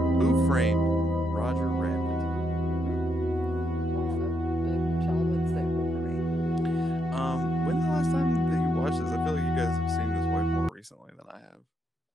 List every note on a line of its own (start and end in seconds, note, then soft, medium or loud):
0.00 1.24 E2 medium
0.00 1.23 E3 medium
0.00 1.25 C4 medium
0.00 1.26 G4 medium
0.00 1.26 C5 medium
0.00 1.25 D#5 medium
0.00 1.28 B5 medium
1.24 10.69 E2 medium
1.24 10.69 E3 medium
1.24 10.69 F#4 medium